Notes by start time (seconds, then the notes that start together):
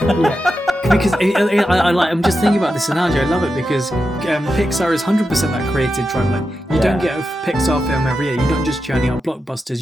0.01 E2 E3 G#3 B3 G#4 B4
0.31 D#5
0.57 C#5
0.84 B1 B2 E3 G#3 B3 G#4
1.13 B4
1.66 E2 E3 G#3 B3 G#4
2.23 E2 E3 G3 B3 F#4 F#5
2.30 G5
2.36 F#4 F#5
2.50 E4 E5
3.07 B1 B2 E3 G3 B3 D4 F#4 D5
3.35 E2 E3 G3 B3 F#4
3.62 C4 C5
3.90 B1 B2 E3 G3 B3 F#4 B4
4.18 D4 D5
4.46 C2 C3 E3 G3 C4 G4 C5
4.74 E4 E5
5.30 G1 G2 E3 G3 C4 F#4 G4 F#5
5.59 C2 C3 E3 G3 C4 G4 G5
6.14 G1 G2 E3 G3 C4 G4
6.69 C2 C3 E3 A3 C4 E4 A4 E5
6.98 G4 G5
7.53 C2 C3 E3 A3 C4 A4 A5
7.82 C2 C3 E3 A3 C4 A4
8.10 B4 B5
8.37 C2 C3 E3 A3 C4 A4 C5 C6
8.66 A4 A5
8.92 B1 B2 D#3 F#3 B3 F#4 B4 B5